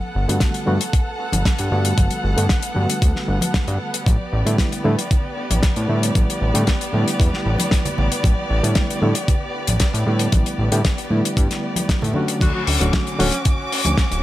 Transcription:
Already playing: violin section B3 A4 F#5
0.15 analog synth bass G1
0.28 analog synth bass G2, reed electric piano D3 G3 A3 B3 F#4, closed hi-hat
0.40 kick, snare, closed hi-hat
0.54 closed hi-hat
0.66 analog synth bass G2, reed electric piano D3 G3 A3 B3 F#4, high conga
0.81 closed hi-hat
0.93 kick, closed hi-hat
1.32 analog synth bass G1, closed hi-hat, high conga
1.45 kick, snare, closed hi-hat
1.58 analog synth bass G2, closed hi-hat
1.71 analog synth bass G2, reed electric piano D3 G3 A3 B3 F#4
1.85 closed hi-hat
1.98 analog synth bass G1, kick, closed hi-hat, high conga
2.11 closed hi-hat
2.24 analog synth bass G1
2.37 analog synth bass G2, reed electric piano D3 G3 A3 B3 A4, closed hi-hat
2.49 kick, snare, closed hi-hat
2.62 closed hi-hat
2.74 analog synth bass G2, reed electric piano D3 G3 A3 B3 F#4, high conga
2.90 closed hi-hat
3.02 analog synth bass D2, kick, closed hi-hat
3.16 snare
3.28 analog synth bass G1
3.41 closed hi-hat, high conga
3.54 kick, snare, closed hi-hat
3.68 analog synth bass G2, closed hi-hat
3.94 closed hi-hat
4.06 analog synth bass A1, violin section G4 D5, kick, closed hi-hat, high conga
4.33 analog synth bass A1
4.45 analog synth bass A2, reed electric piano D3 G3 A3 B3 E4, closed hi-hat
4.58 kick, snare, closed hi-hat
4.72 closed hi-hat
4.84 analog synth bass A2, reed electric piano D3 G3 A3 B3 E4, high conga
4.99 closed hi-hat
5.11 kick, closed hi-hat, low conga
5.50 analog synth bass A1, closed hi-hat, high conga
5.63 kick, snare, closed hi-hat
5.76 analog synth bass A2, closed hi-hat
5.88 analog synth bass A2, reed electric piano D3 G3 A3 B3 E4
6.03 closed hi-hat
6.15 analog synth bass A1, kick, closed hi-hat, high conga
6.30 closed hi-hat
6.41 analog synth bass A1
6.54 analog synth bass A2, reed electric piano D3 G3 A3 B3 G4, closed hi-hat
6.67 kick, snare, closed hi-hat
6.81 closed hi-hat
6.92 analog synth bass A2, reed electric piano D3 G3 A3 B3 E4, high conga
7.08 closed hi-hat
7.20 analog synth bass E2, kick, closed hi-hat
7.34 snare
7.46 analog synth bass A1
7.58 closed hi-hat, high conga
7.71 kick, snare, closed hi-hat
7.85 closed hi-hat, low conga
7.98 analog synth bass A1, low conga
8.12 closed hi-hat
8.24 analog synth bass A1, kick, closed hi-hat, high conga
8.50 analog synth bass A1
8.63 analog synth bass A2, reed electric piano D3 G3 A3 B3 E4, closed hi-hat
8.75 kick, snare, closed hi-hat
8.90 closed hi-hat
9.02 analog synth bass A2, reed electric piano D3 G3 A3 B3 E4, high conga
9.15 closed hi-hat
9.28 kick, closed hi-hat, low conga
9.67 analog synth bass A1, closed hi-hat, high conga
9.80 kick, snare, closed hi-hat
9.94 analog synth bass A2, closed hi-hat
10.06 analog synth bass A2, reed electric piano D3 G3 A3 B3 E4
10.19 closed hi-hat
10.32 analog synth bass A1, kick, closed hi-hat, high conga
10.46 closed hi-hat
10.59 analog synth bass A1
10.71 analog synth bass A2, reed electric piano D3 G3 A3 B3 G4, closed hi-hat
10.85 kick, snare, closed hi-hat
10.98 closed hi-hat
11.10 analog synth bass A2, reed electric piano D3 G3 A3 B3 E4, high conga
11.25 closed hi-hat
11.37 analog synth bass G2, kick, closed hi-hat
11.51 snare, closed hi-hat
11.76 closed hi-hat, high conga
11.89 kick, snare, closed hi-hat
12.02 analog synth bass A2, closed hi-hat, low conga
12.14 reed electric piano D3 F#3 A3 C#4 F#4, low conga
12.28 closed hi-hat
12.41 analog synth bass D2, violin section C#4 F#4 D6, tenor saxophone F#4, kick, closed hi-hat, crash, high conga
12.54 tenor saxophone F#4
12.67 analog synth bass D2, open hi-hat
12.80 analog synth bass D1, reed electric piano D3 F#3 A3 C#4 F#4, closed hi-hat
12.93 kick, snare, closed hi-hat
13.07 closed hi-hat
13.19 analog synth bass D1, reed electric piano D3 F#3 A3 C#4 F#4, tenor saxophone C#4, open hi-hat, high conga
13.32 closed hi-hat
13.45 kick, closed hi-hat, low conga
13.72 open hi-hat
13.85 analog synth bass D2, closed hi-hat, high conga
13.98 kick, snare, closed hi-hat
14.11 analog synth bass D1, closed hi-hat

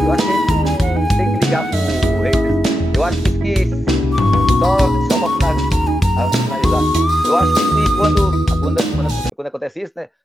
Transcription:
Already playing: fingered electric bass C#2, tine electric piano B3 D#4 E4 G#4, flute G#5
0.02 clean electric guitar D#4
0.18 clean electric guitar B3, flute B5, snare, closed hi-hat
0.49 fingered electric bass D#2, flute A#5, muted clean electric guitar stroke, kick, closed hi-hat
0.64 clean electric guitar C#4, flute G#5, snare
0.80 fingered electric bass E2, flute F#5, kick, closed hi-hat
0.95 clean electric guitar D#4, flute G#5
1.10 fingered electric bass G#2, muted clean electric guitar stroke, kick, closed hi-hat
1.26 clean electric guitar B3
1.36 flute G#5
1.41 fingered electric bass C#3, clean electric guitar C#4, flute F#5, snare, closed hi-hat
1.72 fingered electric bass F#2, flute E5, muted clean electric guitar stroke, open hi-hat
1.87 fingered electric bass E1, clean electric guitar D#4, snare
2.02 fingered electric bass F#1, tine electric piano A#3 C#4 E4 G#4, clean electric guitar E4, kick, closed hi-hat
2.33 tine electric piano A#3 C#4 E4 G#4, muted clean electric guitar stroke, kick, closed hi-hat
2.49 fingered electric bass F#1, clean electric guitar D#4
2.64 clean electric guitar C#4, snare, closed hi-hat
2.80 fingered electric bass E1
2.94 muted clean electric guitar stroke, kick, open hi-hat
3.10 fingered electric bass E1, clean electric guitar D#4, snare
3.25 fingered electric bass F#1, kick, closed hi-hat
3.41 clean electric guitar E4
3.56 fingered electric bass A#1, muted clean electric guitar stroke, kick, closed hi-hat
3.72 clean electric guitar C#4
3.87 fingered electric bass C2, tine electric piano B3 D4 E4 G4, clean electric guitar E4, snare
4.03 fingered electric bass C2, muted clean electric guitar stroke
4.12 flute D6
4.18 fingered electric bass G1, flute C#6, mid tom
4.33 fingered electric bass A1, clean electric guitar B3, floor tom
4.48 fingered electric bass B1, tine electric piano A#3 C#4 D#4 F#4, clean electric guitar B3, kick, closed hi-hat
4.64 flute B5, tambourine
4.78 fingered electric bass B1, tine electric piano A#3 C#4 D#4 G#4, muted clean electric guitar stroke, kick, closed hi-hat, tambourine
4.94 clean electric guitar C#4
5.10 clean electric guitar B3, flute A#5, snare, closed hi-hat, tambourine
5.25 flute C#6, tambourine
5.40 fingered electric bass C#2, flute B5, muted clean electric guitar stroke, kick, closed hi-hat, tambourine
5.56 clean electric guitar C#4, snare
5.70 fingered electric bass D#2, flute A#5, kick, closed hi-hat, tambourine
5.87 clean electric guitar D#4, flute G#5
6.02 fingered electric bass F#2, flute A#5, muted clean electric guitar stroke, kick, closed hi-hat, tambourine
6.18 clean electric guitar B3, tambourine
6.32 fingered electric bass B2, clean electric guitar C#4, snare, closed hi-hat, tambourine
6.49 flute B5
6.63 fingered electric bass E2, tine electric piano B3 D#4 F#4 G#4, flute C#6, muted clean electric guitar stroke, kick, open hi-hat, tambourine
6.78 fingered electric bass D#2, clean electric guitar D#4, tambourine
6.95 fingered electric bass E2, clean electric guitar E4, flute D#6, closed hi-hat
7.09 tambourine
7.24 tine electric piano B3 D#4 F#4 B4, muted clean electric guitar stroke, closed hi-hat, tambourine
7.41 fingered electric bass E2, clean electric guitar D#4
7.55 clean electric guitar C#4, snare, closed hi-hat, tambourine
7.71 fingered electric bass D#2, tambourine
7.86 muted clean electric guitar stroke, kick, closed hi-hat, tambourine
8.02 fingered electric bass D#2, clean electric guitar D#4, snare
8.16 fingered electric bass D#2, kick, closed hi-hat, tambourine
8.33 clean electric guitar E4, tambourine
8.47 fingered electric bass E2, muted clean electric guitar stroke, kick, closed hi-hat, tambourine
8.63 clean electric guitar C#4, tambourine
8.78 clean electric guitar D#4, snare, closed hi-hat, tambourine
8.94 fingered electric bass D#2, muted clean electric guitar stroke
9.03 flute A#5
9.09 fingered electric bass A#1, flute G#5, open hi-hat, tambourine
9.24 fingered electric bass B1, clean electric guitar B3, snare

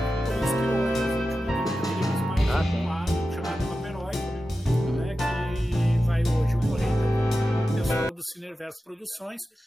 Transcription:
Already playing: upright bass A1, hollow-body jazz guitar D3 F3 C4 E4, saxophone section C4 F4 A4 D5
0.25 saxophone section E4 G4 C5, open hi-hat
0.29 saxophone section A#3
0.41 upright bass C2, hollow-body jazz guitar C3 E3 A#3 C#4, grand piano A#3 C#4 E4 G4, trumpet section E4 C5 C#5 A#5, kick, open hi-hat
0.95 hollow-body jazz guitar C3 E3 A#3 C#4, closed hi-hat
1.47 upright bass G2, hollow-body jazz guitar C3 E3 A#3 C#4, trumpet section E4 C5 C#5 A#5
1.65 snare
1.83 snare
2.01 hollow-body jazz guitar C3 E3 A#3 C#4, snare
2.37 grand piano E3 A3 D4 G4, kick, crash
2.53 upright bass F2, hollow-body jazz guitar F3 A3 D4 G4, kick
3.07 upright bass E2, grand piano E3 A3 D4 G4, hollow-body jazz guitar F3 A3 D4 G4, closed hi-hat
3.43 trumpet section F4 A4 D5 G5, snare
3.60 upright bass C2, hollow-body jazz guitar F3 A3 D4 G4, kick, open hi-hat
4.13 hollow-body jazz guitar F3 A3 D4 G4, closed hi-hat
4.49 upright bass F#2, open hi-hat
4.65 upright bass B1, hollow-body jazz guitar B2 F3 A3 D4, grand piano E3 A3 D4 G4, kick, open hi-hat
5.19 hollow-body jazz guitar B2 F3 A3 D4, trumpet section F4 B4 D5 A5, closed hi-hat
5.55 upright bass A1, open hi-hat
5.72 upright bass A#1, hollow-body jazz guitar A#2 G#3 C4 D4, kick, open hi-hat
6.25 hollow-body jazz guitar A#2 G#3 C4 D4, closed hi-hat
6.62 upright bass G#1, grand piano D3 G3 C4 D4, open hi-hat
6.78 upright bass A1, hollow-body jazz guitar A2 G3 C4 E4, saxophone section E3 A3 C4 G4, kick, open hi-hat
7.31 hollow-body jazz guitar A2 G3 C4 E4, closed hi-hat
7.67 grand piano D3 G3 C4 E4, open hi-hat
7.84 upright bass E1, hollow-body jazz guitar A2 G3 C4, kick, open hi-hat
7.88 saxophone section G3 C4 E4 B4, hollow-body jazz guitar E4

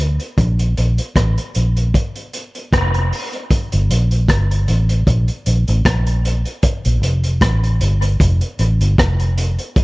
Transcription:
Already playing: fingered electric bass D2
0.20 closed hi-hat
0.38 fingered electric bass A#1, kick, closed hi-hat
0.59 closed hi-hat
0.77 fingered electric bass A#1, closed hi-hat
0.98 closed hi-hat
1.16 fingered electric bass A1, kick, cross-stick, closed hi-hat
1.38 closed hi-hat
1.55 fingered electric bass A#1, closed hi-hat
1.77 closed hi-hat
1.94 kick, closed hi-hat
2.16 closed hi-hat
2.33 closed hi-hat
2.55 closed hi-hat
2.73 fingered electric bass F1, kick, cross-stick, closed hi-hat
2.94 closed hi-hat
3.13 open hi-hat
3.33 closed hi-hat
3.51 kick, closed hi-hat
3.72 fingered electric bass G1, closed hi-hat
3.90 fingered electric bass A#1, closed hi-hat
4.11 closed hi-hat
4.28 fingered electric bass G1, kick, cross-stick, closed hi-hat
4.51 closed hi-hat
4.68 fingered electric bass A1, closed hi-hat
4.89 closed hi-hat
5.07 fingered electric bass A#1, kick, closed hi-hat
5.28 closed hi-hat
5.46 fingered electric bass A#1, closed hi-hat
5.68 fingered electric bass A1, closed hi-hat
5.85 fingered electric bass A#1, kick, cross-stick, closed hi-hat
6.07 closed hi-hat
6.25 closed hi-hat
6.45 closed hi-hat
6.63 kick, closed hi-hat
6.85 fingered electric bass A#1, closed hi-hat
7.03 fingered electric bass F1, closed hi-hat
7.24 closed hi-hat
7.41 fingered electric bass A1, kick, cross-stick, closed hi-hat
7.64 closed hi-hat
7.81 fingered electric bass G1, closed hi-hat
8.02 closed hi-hat
8.20 fingered electric bass F1, kick, closed hi-hat
8.41 closed hi-hat
8.59 fingered electric bass A1, closed hi-hat
8.81 fingered electric bass G1, closed hi-hat
8.98 fingered electric bass F1, kick, cross-stick, closed hi-hat
9.20 closed hi-hat
9.38 closed hi-hat
9.59 closed hi-hat
9.76 kick, closed hi-hat

